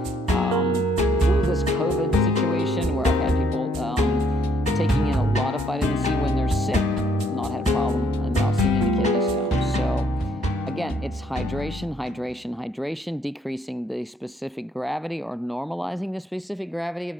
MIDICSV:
0, 0, Header, 1, 5, 480
1, 0, Start_track
1, 0, Key_signature, -3, "minor"
1, 0, Tempo, 461538
1, 290, Time_signature, 4, 2, 24, 8
1, 14822, End_track
2, 0, Start_track
2, 0, Title_t, "Tine electric piano"
2, 0, Program_c, 0, 4
2, 0, Control_c, 0, 64, 127
2, 0, Note_on_c, 0, 63, 47
2, 0, Note_on_c, 0, 67, 51
2, 258, Note_off_c, 0, 67, 0
2, 302, Control_c, 0, 64, 0
2, 493, Note_off_c, 0, 63, 0
2, 514, Control_c, 0, 64, 127
2, 535, Note_on_c, 0, 70, 58
2, 1971, Note_on_c, 0, 66, 37
2, 2168, Note_off_c, 0, 70, 0
2, 2220, Control_c, 0, 64, 0
2, 2374, Control_c, 0, 64, 127
2, 2416, Note_off_c, 0, 66, 0
2, 2679, Note_on_c, 0, 67, 42
2, 4140, Control_c, 0, 64, 0
2, 4321, Note_off_c, 0, 67, 0
2, 9097, Control_c, 0, 64, 127
2, 9162, Note_on_c, 0, 65, 52
2, 9343, Note_on_c, 0, 71, 38
2, 9514, Note_on_c, 0, 74, 40
2, 9875, Note_off_c, 0, 71, 0
2, 9902, Control_c, 0, 64, 0
2, 10083, Note_off_c, 0, 65, 0
2, 10379, Note_off_c, 0, 74, 0
2, 14822, End_track
3, 0, Start_track
3, 0, Title_t, "Nylon-string guitar"
3, 0, Program_c, 1, 24
3, 0, Note_on_c, 1, 46, 52
3, 0, Note_on_c, 1, 60, 54
3, 0, Note_on_c, 1, 65, 55
3, 0, Note_on_c, 1, 67, 66
3, 256, Note_off_c, 1, 60, 0
3, 260, Note_off_c, 1, 65, 0
3, 262, Note_off_c, 1, 67, 0
3, 272, Note_off_c, 1, 46, 0
3, 300, Note_on_c, 1, 54, 53
3, 301, Note_on_c, 1, 58, 54
3, 305, Note_on_c, 1, 64, 54
3, 310, Note_on_c, 1, 68, 53
3, 771, Note_off_c, 1, 58, 0
3, 772, Note_off_c, 1, 64, 0
3, 776, Note_off_c, 1, 68, 0
3, 1022, Note_on_c, 1, 58, 56
3, 1026, Note_on_c, 1, 64, 56
3, 1030, Note_on_c, 1, 68, 59
3, 1230, Note_off_c, 1, 54, 0
3, 1261, Note_on_c, 1, 49, 53
3, 1697, Note_off_c, 1, 58, 0
3, 1697, Note_off_c, 1, 64, 0
3, 1701, Note_off_c, 1, 68, 0
3, 1735, Note_on_c, 1, 58, 47
3, 1741, Note_on_c, 1, 64, 48
3, 1746, Note_on_c, 1, 68, 54
3, 2173, Note_off_c, 1, 58, 0
3, 2176, Note_off_c, 1, 64, 0
3, 2177, Note_off_c, 1, 68, 0
3, 2190, Note_off_c, 1, 49, 0
3, 2214, Note_on_c, 1, 56, 48
3, 2216, Note_on_c, 1, 60, 51
3, 2221, Note_on_c, 1, 67, 58
3, 2222, Note_on_c, 1, 70, 57
3, 2352, Note_off_c, 1, 60, 0
3, 2354, Note_off_c, 1, 67, 0
3, 2356, Note_off_c, 1, 70, 0
3, 2450, Note_on_c, 1, 60, 58
3, 2453, Note_on_c, 1, 67, 55
3, 2462, Note_on_c, 1, 70, 65
3, 3130, Note_off_c, 1, 60, 0
3, 3131, Note_off_c, 1, 67, 0
3, 3136, Note_off_c, 1, 70, 0
3, 3147, Note_off_c, 1, 56, 0
3, 3167, Note_on_c, 1, 51, 52
3, 3170, Note_on_c, 1, 60, 54
3, 3176, Note_on_c, 1, 67, 54
3, 3178, Note_on_c, 1, 70, 59
3, 4089, Note_off_c, 1, 60, 0
3, 4093, Note_off_c, 1, 67, 0
3, 4093, Note_off_c, 1, 70, 0
3, 4103, Note_off_c, 1, 51, 0
3, 4130, Note_on_c, 1, 60, 51
3, 4134, Note_on_c, 1, 50, 50
3, 4136, Note_on_c, 1, 65, 51
3, 4138, Note_on_c, 1, 68, 61
3, 4809, Note_off_c, 1, 60, 0
3, 4812, Note_off_c, 1, 65, 0
3, 4814, Note_off_c, 1, 68, 0
3, 4848, Note_on_c, 1, 59, 49
3, 4856, Note_on_c, 1, 65, 58
3, 4856, Note_on_c, 1, 70, 55
3, 5066, Note_off_c, 1, 50, 0
3, 5086, Note_on_c, 1, 49, 54
3, 5529, Note_off_c, 1, 59, 0
3, 5530, Note_off_c, 1, 65, 0
3, 5533, Note_off_c, 1, 70, 0
3, 5575, Note_on_c, 1, 59, 54
3, 5583, Note_on_c, 1, 65, 52
3, 5585, Note_on_c, 1, 70, 55
3, 5880, Note_off_c, 1, 59, 0
3, 5882, Note_off_c, 1, 65, 0
3, 5885, Note_off_c, 1, 70, 0
3, 6022, Note_off_c, 1, 49, 0
3, 6052, Note_on_c, 1, 48, 55
3, 6057, Note_on_c, 1, 58, 54
3, 6057, Note_on_c, 1, 63, 52
3, 6060, Note_on_c, 1, 67, 55
3, 6252, Note_off_c, 1, 58, 0
3, 6253, Note_off_c, 1, 63, 0
3, 6254, Note_off_c, 1, 67, 0
3, 6298, Note_on_c, 1, 58, 58
3, 6302, Note_on_c, 1, 63, 54
3, 6304, Note_on_c, 1, 67, 58
3, 6974, Note_off_c, 1, 58, 0
3, 6974, Note_off_c, 1, 63, 0
3, 6976, Note_off_c, 1, 67, 0
3, 6985, Note_off_c, 1, 48, 0
3, 7014, Note_on_c, 1, 43, 55
3, 7020, Note_on_c, 1, 58, 54
3, 7020, Note_on_c, 1, 63, 53
3, 7026, Note_on_c, 1, 67, 61
3, 7934, Note_off_c, 1, 58, 0
3, 7935, Note_off_c, 1, 63, 0
3, 7937, Note_off_c, 1, 67, 0
3, 7946, Note_off_c, 1, 43, 0
3, 7968, Note_on_c, 1, 50, 48
3, 7968, Note_on_c, 1, 60, 50
3, 7970, Note_on_c, 1, 65, 47
3, 7977, Note_on_c, 1, 68, 58
3, 8647, Note_off_c, 1, 60, 0
3, 8651, Note_off_c, 1, 65, 0
3, 8652, Note_off_c, 1, 68, 0
3, 8685, Note_on_c, 1, 59, 56
3, 8688, Note_on_c, 1, 65, 57
3, 8903, Note_off_c, 1, 50, 0
3, 8923, Note_on_c, 1, 55, 53
3, 9368, Note_off_c, 1, 59, 0
3, 9368, Note_off_c, 1, 65, 0
3, 9409, Note_on_c, 1, 59, 51
3, 9414, Note_on_c, 1, 65, 52
3, 9417, Note_on_c, 1, 68, 54
3, 9850, Note_off_c, 1, 59, 0
3, 9851, Note_off_c, 1, 65, 0
3, 9854, Note_off_c, 1, 68, 0
3, 9861, Note_off_c, 1, 55, 0
3, 9889, Note_on_c, 1, 48, 51
3, 9893, Note_on_c, 1, 51, 52
3, 9896, Note_on_c, 1, 58, 53
3, 9903, Note_on_c, 1, 62, 54
3, 10091, Note_off_c, 1, 51, 0
3, 10094, Note_off_c, 1, 58, 0
3, 10095, Note_off_c, 1, 62, 0
3, 10134, Note_on_c, 1, 51, 52
3, 10139, Note_on_c, 1, 58, 48
3, 10144, Note_on_c, 1, 62, 52
3, 10813, Note_off_c, 1, 51, 0
3, 10814, Note_off_c, 1, 58, 0
3, 10818, Note_off_c, 1, 62, 0
3, 10825, Note_off_c, 1, 48, 0
3, 10851, Note_on_c, 1, 43, 52
3, 10852, Note_on_c, 1, 51, 50
3, 10856, Note_on_c, 1, 58, 48
3, 10861, Note_on_c, 1, 62, 49
3, 11495, Note_off_c, 1, 51, 0
3, 11498, Note_off_c, 1, 58, 0
3, 11499, Note_off_c, 1, 62, 0
3, 11786, Note_off_c, 1, 43, 0
3, 11808, Note_on_c, 1, 43, 47
3, 11809, Note_on_c, 1, 53, 48
3, 11812, Note_on_c, 1, 59, 44
3, 11815, Note_on_c, 1, 62, 52
3, 12286, Note_off_c, 1, 53, 0
3, 12286, Note_off_c, 1, 59, 0
3, 12290, Note_off_c, 1, 62, 0
3, 12532, Note_on_c, 1, 53, 53
3, 12542, Note_on_c, 1, 59, 45
3, 12544, Note_on_c, 1, 62, 53
3, 12747, Note_off_c, 1, 43, 0
3, 12773, Note_on_c, 1, 50, 48
3, 13214, Note_off_c, 1, 53, 0
3, 13219, Note_off_c, 1, 59, 0
3, 13220, Note_off_c, 1, 62, 0
3, 13255, Note_on_c, 1, 53, 41
3, 13258, Note_on_c, 1, 59, 43
3, 13265, Note_on_c, 1, 62, 45
3, 13696, Note_off_c, 1, 53, 0
3, 13697, Note_off_c, 1, 59, 0
3, 13701, Note_off_c, 1, 62, 0
3, 13710, Note_off_c, 1, 50, 0
3, 14822, End_track
4, 0, Start_track
4, 0, Title_t, "Upright bass"
4, 0, Program_c, 2, 32
4, 293, Note_on_c, 2, 42, 83
4, 969, Note_off_c, 2, 42, 0
4, 1015, Note_on_c, 2, 37, 75
4, 1235, Note_off_c, 2, 37, 0
4, 1258, Note_on_c, 2, 37, 97
4, 1476, Note_off_c, 2, 37, 0
4, 1489, Note_on_c, 2, 37, 86
4, 1712, Note_off_c, 2, 37, 0
4, 2213, Note_on_c, 2, 44, 79
4, 2888, Note_off_c, 2, 44, 0
4, 2937, Note_on_c, 2, 39, 75
4, 3155, Note_off_c, 2, 39, 0
4, 3174, Note_on_c, 2, 39, 92
4, 3394, Note_off_c, 2, 39, 0
4, 3408, Note_on_c, 2, 39, 86
4, 3631, Note_off_c, 2, 39, 0
4, 4135, Note_on_c, 2, 38, 85
4, 4809, Note_off_c, 2, 38, 0
4, 4847, Note_on_c, 2, 44, 77
4, 5091, Note_on_c, 2, 37, 98
4, 5106, Note_off_c, 2, 44, 0
4, 5312, Note_off_c, 2, 37, 0
4, 5333, Note_on_c, 2, 32, 94
4, 5553, Note_off_c, 2, 32, 0
4, 6049, Note_on_c, 2, 36, 84
4, 6726, Note_off_c, 2, 36, 0
4, 6769, Note_on_c, 2, 43, 76
4, 6991, Note_off_c, 2, 43, 0
4, 7011, Note_on_c, 2, 43, 93
4, 7232, Note_off_c, 2, 43, 0
4, 7244, Note_on_c, 2, 43, 88
4, 7468, Note_off_c, 2, 43, 0
4, 7968, Note_on_c, 2, 38, 85
4, 8646, Note_off_c, 2, 38, 0
4, 8694, Note_on_c, 2, 44, 81
4, 8931, Note_on_c, 2, 31, 87
4, 8947, Note_off_c, 2, 44, 0
4, 9152, Note_off_c, 2, 31, 0
4, 9172, Note_on_c, 2, 38, 88
4, 9393, Note_off_c, 2, 38, 0
4, 9890, Note_on_c, 2, 36, 76
4, 10567, Note_off_c, 2, 36, 0
4, 10612, Note_on_c, 2, 43, 71
4, 10833, Note_off_c, 2, 43, 0
4, 10850, Note_on_c, 2, 43, 83
4, 11296, Note_off_c, 2, 43, 0
4, 11327, Note_on_c, 2, 38, 72
4, 11775, Note_off_c, 2, 38, 0
4, 11815, Note_on_c, 2, 31, 79
4, 12491, Note_off_c, 2, 31, 0
4, 12533, Note_on_c, 2, 38, 75
4, 12755, Note_off_c, 2, 38, 0
4, 12774, Note_on_c, 2, 38, 77
4, 13220, Note_off_c, 2, 38, 0
4, 13259, Note_on_c, 2, 38, 65
4, 13703, Note_off_c, 2, 38, 0
4, 14822, End_track
5, 0, Start_track
5, 0, Title_t, "Drums"
5, 53, Note_on_c, 9, 82, 55
5, 56, Note_on_c, 9, 36, 23
5, 60, Note_on_c, 9, 42, 25
5, 157, Note_off_c, 9, 82, 0
5, 160, Note_off_c, 9, 36, 0
5, 164, Note_off_c, 9, 42, 0
5, 294, Note_on_c, 9, 36, 56
5, 295, Note_on_c, 9, 37, 59
5, 295, Note_on_c, 9, 42, 40
5, 295, Note_on_c, 9, 82, 61
5, 398, Note_off_c, 9, 36, 0
5, 399, Note_off_c, 9, 37, 0
5, 399, Note_off_c, 9, 42, 0
5, 399, Note_off_c, 9, 82, 0
5, 534, Note_on_c, 9, 42, 22
5, 536, Note_on_c, 9, 82, 23
5, 638, Note_off_c, 9, 42, 0
5, 640, Note_off_c, 9, 82, 0
5, 774, Note_on_c, 9, 42, 37
5, 775, Note_on_c, 9, 82, 49
5, 878, Note_off_c, 9, 42, 0
5, 879, Note_off_c, 9, 82, 0
5, 1011, Note_on_c, 9, 82, 63
5, 1014, Note_on_c, 9, 36, 23
5, 1017, Note_on_c, 9, 37, 58
5, 1017, Note_on_c, 9, 42, 24
5, 1115, Note_off_c, 9, 82, 0
5, 1118, Note_off_c, 9, 36, 0
5, 1121, Note_off_c, 9, 37, 0
5, 1121, Note_off_c, 9, 42, 0
5, 1250, Note_on_c, 9, 82, 62
5, 1255, Note_on_c, 9, 36, 54
5, 1257, Note_on_c, 9, 42, 39
5, 1354, Note_off_c, 9, 82, 0
5, 1359, Note_off_c, 9, 36, 0
5, 1361, Note_off_c, 9, 42, 0
5, 1493, Note_on_c, 9, 82, 25
5, 1498, Note_on_c, 9, 42, 26
5, 1597, Note_off_c, 9, 82, 0
5, 1602, Note_off_c, 9, 42, 0
5, 1733, Note_on_c, 9, 37, 55
5, 1733, Note_on_c, 9, 42, 42
5, 1733, Note_on_c, 9, 82, 52
5, 1837, Note_off_c, 9, 37, 0
5, 1837, Note_off_c, 9, 42, 0
5, 1837, Note_off_c, 9, 82, 0
5, 1974, Note_on_c, 9, 36, 23
5, 1978, Note_on_c, 9, 42, 27
5, 1982, Note_on_c, 9, 82, 53
5, 2078, Note_off_c, 9, 36, 0
5, 2082, Note_off_c, 9, 42, 0
5, 2086, Note_off_c, 9, 82, 0
5, 2211, Note_on_c, 9, 42, 42
5, 2214, Note_on_c, 9, 36, 56
5, 2216, Note_on_c, 9, 82, 60
5, 2315, Note_off_c, 9, 42, 0
5, 2318, Note_off_c, 9, 36, 0
5, 2320, Note_off_c, 9, 82, 0
5, 2449, Note_on_c, 9, 37, 51
5, 2449, Note_on_c, 9, 42, 26
5, 2450, Note_on_c, 9, 82, 27
5, 2553, Note_off_c, 9, 37, 0
5, 2553, Note_off_c, 9, 42, 0
5, 2554, Note_off_c, 9, 82, 0
5, 2692, Note_on_c, 9, 42, 41
5, 2796, Note_off_c, 9, 42, 0
5, 2931, Note_on_c, 9, 42, 25
5, 2931, Note_on_c, 9, 82, 63
5, 2934, Note_on_c, 9, 36, 22
5, 3035, Note_off_c, 9, 42, 0
5, 3035, Note_off_c, 9, 82, 0
5, 3038, Note_off_c, 9, 36, 0
5, 3172, Note_on_c, 9, 37, 56
5, 3172, Note_on_c, 9, 42, 43
5, 3174, Note_on_c, 9, 36, 52
5, 3176, Note_on_c, 9, 82, 58
5, 3276, Note_off_c, 9, 37, 0
5, 3276, Note_off_c, 9, 42, 0
5, 3278, Note_off_c, 9, 36, 0
5, 3280, Note_off_c, 9, 82, 0
5, 3415, Note_on_c, 9, 42, 28
5, 3418, Note_on_c, 9, 82, 26
5, 3519, Note_off_c, 9, 42, 0
5, 3522, Note_off_c, 9, 82, 0
5, 3654, Note_on_c, 9, 42, 42
5, 3758, Note_off_c, 9, 42, 0
5, 3893, Note_on_c, 9, 36, 24
5, 3895, Note_on_c, 9, 82, 56
5, 3896, Note_on_c, 9, 42, 26
5, 3997, Note_off_c, 9, 36, 0
5, 3999, Note_off_c, 9, 82, 0
5, 4000, Note_off_c, 9, 42, 0
5, 4124, Note_on_c, 9, 82, 62
5, 4128, Note_on_c, 9, 37, 54
5, 4128, Note_on_c, 9, 42, 40
5, 4131, Note_on_c, 9, 36, 58
5, 4228, Note_off_c, 9, 82, 0
5, 4232, Note_off_c, 9, 37, 0
5, 4232, Note_off_c, 9, 42, 0
5, 4235, Note_off_c, 9, 36, 0
5, 4369, Note_on_c, 9, 82, 25
5, 4370, Note_on_c, 9, 42, 25
5, 4473, Note_off_c, 9, 82, 0
5, 4474, Note_off_c, 9, 42, 0
5, 4608, Note_on_c, 9, 42, 37
5, 4712, Note_off_c, 9, 42, 0
5, 4846, Note_on_c, 9, 37, 56
5, 4846, Note_on_c, 9, 42, 25
5, 4849, Note_on_c, 9, 36, 23
5, 4851, Note_on_c, 9, 82, 66
5, 4950, Note_off_c, 9, 37, 0
5, 4950, Note_off_c, 9, 42, 0
5, 4953, Note_off_c, 9, 36, 0
5, 4955, Note_off_c, 9, 82, 0
5, 5081, Note_on_c, 9, 42, 39
5, 5087, Note_on_c, 9, 36, 53
5, 5094, Note_on_c, 9, 82, 57
5, 5185, Note_off_c, 9, 42, 0
5, 5191, Note_off_c, 9, 36, 0
5, 5198, Note_off_c, 9, 82, 0
5, 5323, Note_on_c, 9, 42, 25
5, 5332, Note_on_c, 9, 82, 26
5, 5427, Note_off_c, 9, 42, 0
5, 5436, Note_off_c, 9, 82, 0
5, 5567, Note_on_c, 9, 37, 60
5, 5567, Note_on_c, 9, 42, 40
5, 5671, Note_off_c, 9, 37, 0
5, 5671, Note_off_c, 9, 42, 0
5, 5809, Note_on_c, 9, 82, 58
5, 5810, Note_on_c, 9, 36, 22
5, 5814, Note_on_c, 9, 42, 24
5, 5913, Note_off_c, 9, 82, 0
5, 5914, Note_off_c, 9, 36, 0
5, 5918, Note_off_c, 9, 42, 0
5, 6048, Note_on_c, 9, 36, 55
5, 6048, Note_on_c, 9, 42, 43
5, 6048, Note_on_c, 9, 82, 59
5, 6152, Note_off_c, 9, 36, 0
5, 6152, Note_off_c, 9, 42, 0
5, 6152, Note_off_c, 9, 82, 0
5, 6283, Note_on_c, 9, 37, 52
5, 6283, Note_on_c, 9, 42, 26
5, 6287, Note_on_c, 9, 82, 25
5, 6387, Note_off_c, 9, 37, 0
5, 6387, Note_off_c, 9, 42, 0
5, 6391, Note_off_c, 9, 82, 0
5, 6524, Note_on_c, 9, 42, 40
5, 6628, Note_off_c, 9, 42, 0
5, 6766, Note_on_c, 9, 42, 26
5, 6767, Note_on_c, 9, 36, 23
5, 6768, Note_on_c, 9, 82, 61
5, 6870, Note_off_c, 9, 42, 0
5, 6871, Note_off_c, 9, 36, 0
5, 6872, Note_off_c, 9, 82, 0
5, 7006, Note_on_c, 9, 37, 57
5, 7006, Note_on_c, 9, 42, 43
5, 7008, Note_on_c, 9, 36, 57
5, 7009, Note_on_c, 9, 82, 55
5, 7110, Note_off_c, 9, 37, 0
5, 7110, Note_off_c, 9, 42, 0
5, 7112, Note_off_c, 9, 36, 0
5, 7113, Note_off_c, 9, 82, 0
5, 7250, Note_on_c, 9, 42, 27
5, 7253, Note_on_c, 9, 82, 25
5, 7354, Note_off_c, 9, 42, 0
5, 7357, Note_off_c, 9, 82, 0
5, 7487, Note_on_c, 9, 42, 42
5, 7492, Note_on_c, 9, 82, 54
5, 7591, Note_off_c, 9, 42, 0
5, 7596, Note_off_c, 9, 82, 0
5, 7727, Note_on_c, 9, 36, 23
5, 7728, Note_on_c, 9, 42, 28
5, 7734, Note_on_c, 9, 82, 58
5, 7831, Note_off_c, 9, 36, 0
5, 7832, Note_off_c, 9, 42, 0
5, 7838, Note_off_c, 9, 82, 0
5, 7963, Note_on_c, 9, 37, 58
5, 7963, Note_on_c, 9, 42, 43
5, 7965, Note_on_c, 9, 82, 61
5, 7967, Note_on_c, 9, 36, 57
5, 8067, Note_off_c, 9, 37, 0
5, 8067, Note_off_c, 9, 42, 0
5, 8069, Note_off_c, 9, 82, 0
5, 8071, Note_off_c, 9, 36, 0
5, 8201, Note_on_c, 9, 82, 26
5, 8206, Note_on_c, 9, 42, 24
5, 8305, Note_off_c, 9, 82, 0
5, 8310, Note_off_c, 9, 42, 0
5, 8453, Note_on_c, 9, 42, 38
5, 8557, Note_off_c, 9, 42, 0
5, 8683, Note_on_c, 9, 82, 62
5, 8690, Note_on_c, 9, 36, 23
5, 8695, Note_on_c, 9, 37, 56
5, 8695, Note_on_c, 9, 42, 25
5, 8787, Note_off_c, 9, 82, 0
5, 8794, Note_off_c, 9, 36, 0
5, 8799, Note_off_c, 9, 37, 0
5, 8799, Note_off_c, 9, 42, 0
5, 8924, Note_on_c, 9, 82, 60
5, 8929, Note_on_c, 9, 36, 56
5, 8930, Note_on_c, 9, 42, 38
5, 9028, Note_off_c, 9, 82, 0
5, 9033, Note_off_c, 9, 36, 0
5, 9034, Note_off_c, 9, 42, 0
5, 9167, Note_on_c, 9, 82, 25
5, 9170, Note_on_c, 9, 42, 25
5, 9271, Note_off_c, 9, 82, 0
5, 9274, Note_off_c, 9, 42, 0
5, 9405, Note_on_c, 9, 37, 59
5, 9405, Note_on_c, 9, 42, 37
5, 9509, Note_off_c, 9, 37, 0
5, 9509, Note_off_c, 9, 42, 0
5, 9649, Note_on_c, 9, 36, 23
5, 9649, Note_on_c, 9, 42, 26
5, 9654, Note_on_c, 9, 82, 57
5, 9753, Note_off_c, 9, 36, 0
5, 9753, Note_off_c, 9, 42, 0
5, 9758, Note_off_c, 9, 82, 0
5, 9887, Note_on_c, 9, 42, 40
5, 9891, Note_on_c, 9, 36, 52
5, 9991, Note_off_c, 9, 42, 0
5, 9995, Note_off_c, 9, 36, 0
5, 10129, Note_on_c, 9, 37, 53
5, 10129, Note_on_c, 9, 42, 25
5, 10233, Note_off_c, 9, 37, 0
5, 10233, Note_off_c, 9, 42, 0
5, 10368, Note_on_c, 9, 42, 42
5, 10472, Note_off_c, 9, 42, 0
5, 10610, Note_on_c, 9, 36, 23
5, 10610, Note_on_c, 9, 42, 26
5, 10714, Note_off_c, 9, 36, 0
5, 10714, Note_off_c, 9, 42, 0
5, 10849, Note_on_c, 9, 37, 49
5, 10849, Note_on_c, 9, 42, 39
5, 10851, Note_on_c, 9, 36, 51
5, 10953, Note_off_c, 9, 37, 0
5, 10953, Note_off_c, 9, 42, 0
5, 10955, Note_off_c, 9, 36, 0
5, 11089, Note_on_c, 9, 42, 25
5, 11193, Note_off_c, 9, 42, 0
5, 11327, Note_on_c, 9, 42, 40
5, 11431, Note_off_c, 9, 42, 0
5, 11571, Note_on_c, 9, 42, 23
5, 11572, Note_on_c, 9, 36, 21
5, 11675, Note_off_c, 9, 42, 0
5, 11676, Note_off_c, 9, 36, 0
5, 11811, Note_on_c, 9, 37, 53
5, 11811, Note_on_c, 9, 42, 36
5, 11812, Note_on_c, 9, 36, 52
5, 11915, Note_off_c, 9, 37, 0
5, 11915, Note_off_c, 9, 42, 0
5, 11916, Note_off_c, 9, 36, 0
5, 12052, Note_on_c, 9, 42, 22
5, 12156, Note_off_c, 9, 42, 0
5, 12291, Note_on_c, 9, 42, 35
5, 12395, Note_off_c, 9, 42, 0
5, 12533, Note_on_c, 9, 36, 21
5, 12536, Note_on_c, 9, 37, 51
5, 12536, Note_on_c, 9, 42, 22
5, 12637, Note_off_c, 9, 36, 0
5, 12640, Note_off_c, 9, 37, 0
5, 12640, Note_off_c, 9, 42, 0
5, 12771, Note_on_c, 9, 42, 35
5, 12773, Note_on_c, 9, 36, 54
5, 12875, Note_off_c, 9, 42, 0
5, 12877, Note_off_c, 9, 36, 0
5, 13013, Note_on_c, 9, 42, 22
5, 13117, Note_off_c, 9, 42, 0
5, 13253, Note_on_c, 9, 37, 49
5, 13253, Note_on_c, 9, 42, 36
5, 13357, Note_off_c, 9, 37, 0
5, 13357, Note_off_c, 9, 42, 0
5, 13494, Note_on_c, 9, 36, 21
5, 13494, Note_on_c, 9, 42, 22
5, 13598, Note_off_c, 9, 36, 0
5, 13598, Note_off_c, 9, 42, 0
5, 14822, End_track
0, 0, End_of_file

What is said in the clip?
um, through this COVID situation, where I've had people taking in a lot of vitamin C when they're sick not had a problem and not seen any kidney stones. So again, it's hydration, hydration, hydration, decreasing the specific gravity or normalizing the specific gravity of